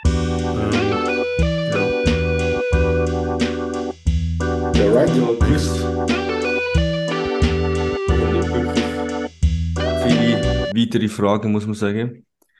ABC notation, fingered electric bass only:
X:1
M:4/4
L:1/16
Q:1/4=90
K:Em
V:1 name="Fingered electric bass" clef=bass
E,,8 E,3 z E,,3 z | E,,8 E,,4 E,2 E, z | E,,8 E,3 z E,,3 z | E,,8 E,,4 E,2 B,,, z |]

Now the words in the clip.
Ähm, ja. Ja, right. Ja, gut. Wir haben nicht wirklich viele weitere Fragen, muss man sagen.